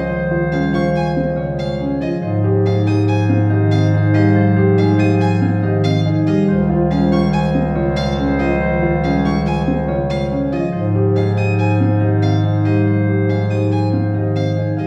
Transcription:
0.00 2.10 C#2 medium
0.00 0.16 F3 medium
0.00 0.16 F4 medium
0.00 0.51 G#4 medium
0.00 1.97 C5 medium
0.00 1.36 C#5 medium
0.00 1.15 D#5 medium
0.00 0.73 F5 medium
0.09 0.38 D#3 medium
0.09 2.21 C5 medium
0.31 0.59 F4 medium
0.52 0.80 G3 medium
0.52 0.80 C#4 medium
0.52 1.79 G#4 medium
0.52 0.68 F5 medium
0.73 1.01 D#3 medium
0.73 1.01 F4 medium
0.73 2.24 F5 medium
0.73 0.90 C#6 medium
0.95 1.11 G#5 medium
1.16 1.44 C4 medium
1.16 2.00 D#5 medium
1.36 1.65 C#3 medium
1.36 2.24 C#5 medium
1.58 1.86 G#3 medium
1.58 1.75 F5 medium
1.80 2.08 C#4 medium
1.80 2.65 G#4 medium
2.01 2.21 F3 medium
2.01 2.29 F4 medium
2.01 3.49 D#5 medium
2.01 2.17 D#5 medium
2.22 6.36 G#2 medium
2.22 2.50 F3 medium
2.22 4.34 C5 medium
2.22 6.23 C5 medium
2.44 2.72 G4 medium
2.65 2.93 G#3 medium
2.65 2.93 D#4 medium
2.65 3.92 G#4 medium
2.65 2.82 F5 medium
2.86 3.14 F3 medium
2.86 3.14 G4 medium
2.86 4.97 G5 loud
2.86 3.03 D#6 medium
3.08 3.24 G#5 medium
3.29 3.57 C4 medium
3.29 4.12 F5 medium
3.50 3.78 D#3 loud
3.50 3.78 G4 medium
3.50 5.61 D#5 medium
3.71 3.99 C4 medium
3.71 3.87 F5 medium
3.93 4.20 D#4 medium
3.93 4.76 G#4 medium
4.13 4.42 G3 medium
4.13 4.42 G4 medium
4.13 4.30 D#5 medium
4.13 5.40 F5 medium
4.35 4.63 F3 loud
4.35 6.46 C5 medium
4.57 4.84 G4 loud
4.77 5.06 G#3 medium
4.77 5.06 D#4 medium
4.77 6.04 G#4 medium
4.77 4.94 F5 medium
4.98 5.27 F3 medium
4.98 5.27 G4 medium
4.98 6.49 G5 loud
4.98 5.15 D#6 medium
5.21 5.37 G#5 loud
5.41 5.69 C4 medium
5.41 6.26 F5 medium
5.62 5.91 D#3 loud
5.62 5.91 G4 medium
5.62 7.53 D#5 medium
5.84 6.12 C4 medium
5.84 6.00 F5 medium
6.05 6.33 D#4 medium
6.05 6.90 G#4 medium
6.27 6.55 G3 loud
6.27 6.55 G4 medium
6.27 6.43 D#5 medium
6.27 7.10 F5 loud
6.48 10.61 C#2 medium
6.48 6.76 D#3 medium
6.48 8.59 C5 medium
6.48 10.48 C5 medium
6.70 6.97 F4 loud
6.91 7.18 G3 medium
6.91 7.18 C#4 medium
6.91 8.17 G#4 medium
6.91 7.07 F5 medium
7.12 7.40 D#3 medium
7.12 7.40 F4 medium
7.12 9.23 F5 loud
7.12 7.28 C#6 medium
7.33 7.49 G#5 medium
7.54 7.82 C4 medium
7.54 8.38 D#5 medium
7.75 8.03 C#3 medium
7.75 8.04 F4 medium
7.75 9.87 C#5 medium
7.96 8.25 G#3 medium
7.96 8.13 F5 loud
8.19 8.46 C#4 medium
8.19 9.02 G#4 medium
8.39 8.67 F3 medium
8.39 8.67 F4 medium
8.39 9.66 D#5 medium
8.39 8.55 D#5 medium
8.61 8.88 D#3 medium
8.61 10.71 C5 medium
8.82 9.10 F4 medium
9.03 9.31 G3 medium
9.03 9.31 C#4 medium
9.03 10.30 G#4 medium
9.03 9.20 F5 medium
9.24 9.53 D#3 medium
9.24 9.52 F4 medium
9.24 10.75 F5 medium
9.24 9.41 C#6 medium
9.46 9.62 G#5 medium
9.67 9.95 C4 medium
9.67 10.51 D#5 medium
9.88 10.16 C#3 medium
9.88 10.16 F4 medium
9.88 10.75 C#5 medium
10.10 10.38 G#3 medium
10.10 10.26 F5 medium
10.31 10.59 C#4 medium
10.31 11.14 G#4 medium
10.52 10.72 F3 medium
10.52 10.80 F4 medium
10.52 11.98 D#5 medium
10.52 10.68 D#5 medium
10.72 14.86 G#2 medium
10.72 11.01 F3 medium
10.72 12.86 C5 medium
10.72 14.73 C5 medium
10.95 11.23 G4 medium
11.16 11.44 G#3 medium
11.16 11.44 D#4 medium
11.16 12.42 G#4 medium
11.16 11.32 F5 medium
11.37 11.65 F3 medium
11.37 11.65 G4 medium
11.37 13.50 G5 medium
11.37 11.53 D#6 medium
11.59 11.75 G#5 medium
11.79 12.08 C4 medium
11.79 12.64 F5 medium
12.00 12.29 D#3 medium
12.00 12.29 G4 medium
12.00 14.13 D#5 medium
12.22 12.50 C4 medium
12.22 12.38 F5 medium
12.43 12.72 D#4 medium
12.43 13.27 G#4 medium
12.65 12.93 G3 medium
12.65 12.93 G4 medium
12.65 12.81 D#5 medium
12.65 13.92 F5 medium
12.87 13.14 F3 medium
12.87 14.87 C5 medium
13.08 13.35 G4 medium
13.29 13.57 G#3 medium
13.29 13.57 D#4 medium
13.29 14.55 G#4 medium
13.29 13.45 F5 medium
13.50 13.78 F3 medium
13.50 13.78 G4 medium
13.50 14.87 G5 medium
13.50 13.66 D#6 medium
13.72 13.88 G#5 medium
13.93 14.21 C4 medium
13.93 14.76 F5 soft
14.14 14.42 D#3 medium
14.14 14.42 G4 soft
14.14 14.87 D#5 medium
14.35 14.63 C4 medium
14.35 14.52 F5 medium
14.56 14.85 D#4 medium
14.56 14.87 G#4 medium
14.77 14.87 G3 medium
14.77 14.87 G4 soft
14.77 14.87 D#5 medium
14.77 14.87 F5 medium

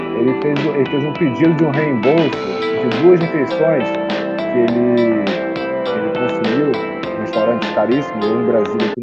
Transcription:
0.00 0.24 E1 medium
0.00 2.29 D3 medium
0.00 3.48 E3 medium
0.00 2.29 G3 medium
0.00 2.29 B3 medium
0.00 0.26 D4 medium
0.00 0.56 E4 medium
0.00 2.29 E4 medium
0.00 1.75 G4 loud
0.00 0.84 B4 medium
0.28 1.43 D4 medium
0.41 0.54 E1 medium
0.41 floor tom medium
0.56 0.82 E1 loud
0.56 1.15 E4 medium
0.56 snare loud
0.85 1.11 E1 medium
0.85 2.03 B4 medium
0.85 kick medium
0.85 floor tom medium
1.15 1.41 E1 medium
1.15 1.73 E4 medium
1.15 kick medium
1.44 1.70 E1 medium
1.44 2.39 D4 soft
1.44 kick medium
1.59 floor tom medium
1.73 2.00 E1 loud
1.73 2.62 E4 medium
1.73 snare soft
2.03 2.29 B1 medium
2.03 2.18 A4 medium
2.03 snare medium
2.18 2.38 B4 soft
2.18 snare medium
2.32 2.58 C2 loud
2.32 6.99 C3 medium
2.32 4.67 C3 medium
2.32 6.99 E3 medium
2.32 6.99 G3 medium
2.32 6.99 A3 medium
2.32 7.00 E4 medium
2.32 3.17 A4 loud
2.32 kick medium
2.32 floor tom medium
2.32 crash medium
2.32 tambourine medium
2.62 3.21 E4 medium
2.62 tambourine medium
2.77 2.90 C2 loud
2.91 3.17 C2 loud
2.91 4.10 C4 medium
2.91 snare loud
2.91 tambourine loud
3.21 3.47 C2 medium
3.21 4.39 E4 medium
3.21 kick medium
3.21 floor tom medium
3.21 tambourine medium
3.48 3.75 C2 loud
3.48 5.85 G3 medium
3.48 3.82 C5 loud
3.48 tambourine medium
3.78 4.05 C2 loud
3.78 6.15 A4 medium
3.78 4.40 D5 loud
3.95 floor tom medium
4.09 4.35 C2 loud
4.09 5.27 C4 medium
4.09 snare loud
4.09 tambourine loud
4.38 4.65 B1 medium
4.38 4.96 E4 medium
4.38 4.70 E5 loud
4.38 floor tom medium
4.38 tambourine medium
4.67 4.93 C2 loud
4.67 7.04 C3 medium
4.67 5.30 D5 loud
4.67 floor tom loud
4.67 tambourine medium
4.97 5.55 E4 medium
4.97 tambourine medium
5.11 5.25 C2 loud
5.26 5.52 C2 loud
5.26 6.45 C4 medium
5.26 5.86 C5 loud
5.26 snare loud
5.26 tambourine loud
5.56 5.82 C2 medium
5.56 6.73 E4 medium
5.56 kick medium
5.56 floor tom medium
5.56 tambourine medium
5.85 6.12 C2 loud
5.85 7.10 G3 medium
5.85 6.48 B4 loud
5.85 tambourine medium
6.15 6.41 C2 loud
6.15 7.10 A4 medium
6.15 kick medium
6.29 floor tom medium
6.44 6.70 C2 loud
6.44 7.62 C4 medium
6.44 6.90 A4 medium
6.44 snare loud
6.44 tambourine medium
6.73 7.00 G1 medium
6.73 7.09 E4 medium
6.73 floor tom medium
6.73 tambourine medium
7.02 7.29 F1 loud
7.02 8.95 D3 medium
7.02 8.95 F3 medium
7.02 8.95 G#3 medium
7.02 8.95 C4 medium
7.02 8.95 F4 medium
7.02 7.88 C5 medium
7.02 kick loud
7.02 floor tom loud
7.02 tambourine medium
7.33 7.90 F4 medium
7.33 tambourine medium
7.47 7.60 F1 loud
7.62 7.88 F1 loud
7.62 8.79 D4 medium
7.62 snare loud
7.62 tambourine loud
7.91 8.17 F1 loud
7.91 8.95 F4 medium
7.91 kick medium
7.91 floor tom medium
7.91 tambourine medium
8.21 8.47 F1 loud
8.21 8.95 G#3 medium
8.21 8.49 G#4 medium
8.21 tambourine medium
8.50 8.76 F1 loud
8.50 8.95 G#4 loud
8.65 floor tom medium
8.78 8.95 F1 loud
8.78 8.95 D4 medium
8.78 snare loud
8.78 tambourine medium

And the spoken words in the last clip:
ele fez, ele fez um pedido de um reembolso de duas refeições que ele, que ele consumiu em restaurantes caríssimos, um em Brasília, outro